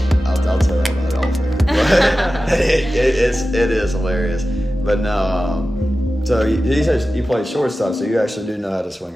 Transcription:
Already playing: C2 A#3 C4 D#4 F4 C5
0.11 C2, kick
0.36 closed hi-hat
0.61 C2, kick
0.85 finger snap, closed hi-hat
1.11 closed hi-hat
1.23 cross-stick
1.35 closed hi-hat
1.60 C2, kick, closed hi-hat
1.85 F1 G#3 C4 D#4 F4 C5
2.09 F1
2.59 F1
2.84 F5
3.34 G5
3.58 G#5
3.83 F1
4.57 F1
5.81 C2 A#3 G4
6.06 C2
6.56 C2
6.81 D#5
7.30 F5
7.56 G5
7.80 A#4

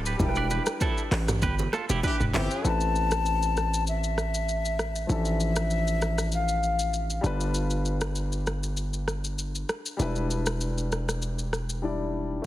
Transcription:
Already playing: D1
0.06 G4 B4, shaker
0.17 E1 G3 D4 E4, kick, low conga, shaker
0.21 A#4 G5
0.29 B4
0.35 B4 D5, shaker
0.50 G4 B4, low bongo, shaker
0.66 cross-stick, shaker
0.81 E4 A4, kick, high bongo, shaker
0.98 shaker
1.11 A1, cross-stick, clap, open hi-hat, shaker
1.28 cross-stick, mid tom, high bongo, low bongo, shaker
1.42 G1 G4 B4, kick, low conga, shaker
1.59 low bongo, shaker
1.73 F4 A4, cross-stick, high bongo, shaker
1.89 E1 E4 G4, low bongo, shaker
2.03 E3 D4 G4 B4, kick, high bongo, shaker
2.20 E1, mid tom, shaker
2.34 G1 E3 C4 G4, clap, open hi-hat, low conga, shaker
2.51 shaker
2.62 A1 A3 C4 E4 A5, shaker
2.67 B4
2.81 shaker
2.96 shaker
3.11 cross-stick, shaker
3.26 shaker
3.43 shaker
3.57 cross-stick, shaker
3.74 shaker
3.87 E5, shaker
4.04 shaker
4.18 cross-stick, shaker
4.34 shaker
4.49 shaker
4.65 shaker
4.79 cross-stick, shaker
4.96 shaker
5.07 A1 E3 F3 D4, shaker
5.11 A4 E5
5.25 shaker
5.40 shaker
5.56 cross-stick, shaker
5.70 shaker
5.87 shaker
6.02 cross-stick, shaker
6.18 cross-stick, shaker
6.32 F5, shaker
6.48 shaker
6.63 shaker
6.79 shaker
6.93 shaker
7.10 shaker
7.21 G1 G3 D4 F4, shaker
7.26 B4
7.41 shaker
7.54 shaker
7.70 shaker
7.85 shaker
8.01 cross-stick, shaker
8.15 shaker
8.32 shaker
8.47 cross-stick, shaker
8.63 shaker
8.77 shaker
8.93 shaker
9.08 cross-stick, shaker
9.24 shaker
9.39 shaker
9.55 shaker
9.69 cross-stick, shaker
9.86 shaker
9.97 E1 G3 D4 E4, shaker
10.02 B4
10.15 shaker
10.31 shaker
10.46 cross-stick, shaker
10.61 shaker
10.78 shaker
10.92 cross-stick, shaker
11.09 cross-stick, shaker
11.22 shaker
11.39 shaker
11.53 cross-stick, shaker
11.69 shaker
11.82 G3 D4 E4 D5
12.42 A3

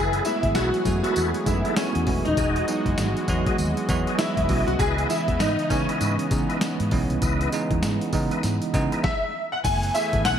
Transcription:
Already playing: F#1 E3 F#3 B3 E4 G#4 A4 B4
0.13 closed hi-hat
0.25 G#3 A3 B3 E4, closed hi-hat, tambourine
0.43 G#1, kick, closed hi-hat
0.55 B1 E4 F#4 G#4 A4 B4, snare, closed hi-hat, tambourine
0.74 closed hi-hat
0.85 F#2 G#3 A3 B3 F#4, kick, closed hi-hat, tambourine
1.03 E4 F#4 G#4 A4 B4, closed hi-hat
1.16 E2 E4 G#4 A4 B4, closed hi-hat, tambourine
1.34 closed hi-hat
1.46 F#2 G#3 A3 B3 D#4 E4, kick, closed hi-hat, tambourine
1.54 E4
1.64 E4 G#4 A4 B4, closed hi-hat
1.76 C#4, snare, closed hi-hat, tambourine
1.95 E2, closed hi-hat
2.07 E1 G#3 A3 B3 F#4, kick, open hi-hat
2.25 D#1 D#4, closed hi-hat
2.37 E1 G#3 F#4 G#4 D#5, kick, closed hi-hat, tambourine
2.56 closed hi-hat
2.67 F#3 G#3 B3 D#4, closed hi-hat, tambourine
2.86 F#1, kick, closed hi-hat
2.98 G#1, snare, closed hi-hat, tambourine
3.17 closed hi-hat
3.28 E2 F#3 G#3 B3 F#4, kick, closed hi-hat, tambourine
3.46 F#4 G#4 D#5, kick, closed hi-hat
3.58 D#2, closed hi-hat, tambourine
3.77 closed hi-hat
3.89 E2 F#3 G#3 B3 F#4, kick, closed hi-hat, tambourine
4.07 F#4 G#4 D#5, closed hi-hat
4.18 E4, snare, closed hi-hat, tambourine
4.37 E1, kick, closed hi-hat
4.49 B1 F#3 G#3 B3 C#4 F#4 G#4 D#5, kick, open hi-hat
4.67 C2 F#4, closed hi-hat
4.79 C#2 C#3 B3 E4 G#4 B4 D#5, kick, closed hi-hat, tambourine
4.98 closed hi-hat
5.09 E3 G#3 B3 E4 D#5, closed hi-hat, tambourine
5.28 E2, kick, closed hi-hat
5.39 G#2 D#4 E4 B4 D#5, snare, closed hi-hat, tambourine
5.59 closed hi-hat
5.70 C#3 E3 G#3 B3 C#4 D#4, kick, closed hi-hat, tambourine
5.89 E4 B4 D#5, closed hi-hat
6.00 G#2 E4 B4 D#5, closed hi-hat, tambourine
6.19 closed hi-hat
6.31 C#3 E3 G#3 B3 D#4, kick, closed hi-hat, tambourine
6.49 E4 B4 D#5, closed hi-hat
6.61 snare, closed hi-hat, tambourine
6.80 G#2, closed hi-hat
6.91 B1 E3 G#3 B3 C#4, kick, open hi-hat
7.10 C2, closed hi-hat
7.22 C#2 E4 B4 D#5, kick, closed hi-hat, tambourine
7.41 closed hi-hat
7.52 E3 G#3 B3 D#4, closed hi-hat, tambourine
7.71 E2, kick, closed hi-hat
7.83 G#2, snare, closed hi-hat, tambourine
8.01 closed hi-hat
8.13 C#3 E3 G#3 B3 D#4, kick, open hi-hat, tambourine
8.31 E4 B4 D#5, closed hi-hat
8.43 G#2, snare, closed hi-hat, tambourine
8.62 closed hi-hat
8.73 C#3 E3 G#3 B3 D#4, kick, closed hi-hat, tambourine
8.92 E4 B4 D#5, closed hi-hat
9.03 E5, kick, snare
9.52 F#5
9.64 F#1 E3 A3 B3 G#5, kick, closed hi-hat, crash, tambourine
9.83 closed hi-hat
9.94 A3 B3 E4 G#4 E5, closed hi-hat, tambourine
10.13 G#1, kick, closed hi-hat
10.25 F#5, snare, closed hi-hat, tambourine

